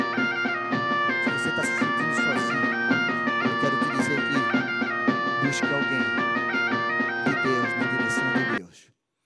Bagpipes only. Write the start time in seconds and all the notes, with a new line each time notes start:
Already playing: A#2 A#3
0.00 D5
0.14 G5
0.18 F5
0.31 G5
0.36 F5
0.45 F5 G5
0.54 D#5
0.64 D#5
0.73 D5
1.09 C5
1.28 A#4
1.63 C5
1.78 D5 F5
2.00 D#5
2.17 F5
2.32 G5
2.36 D5
2.51 D#5 F5
2.72 G5
2.91 F5
3.08 D#5
3.27 D5
3.41 F5
3.45 D5
3.90 F5
3.94 D5
3.99 C5
4.17 A#4
4.35 D5
4.50 F5 G5
4.60 G5
4.68 F5
4.82 G5
4.86 F5
4.90 D#5
5.09 D5
5.44 C5
5.62 A#4
6.18 D5
6.35 D#5
6.49 F5 G5
6.67 G5
6.72 D5
6.90 D#5
7.09 G5
7.26 F5
7.32 D#5
7.37 F5
7.45 D5
7.64 C5
7.75 C5
7.81 A#4
8.35 C4
8.49 A#3 D4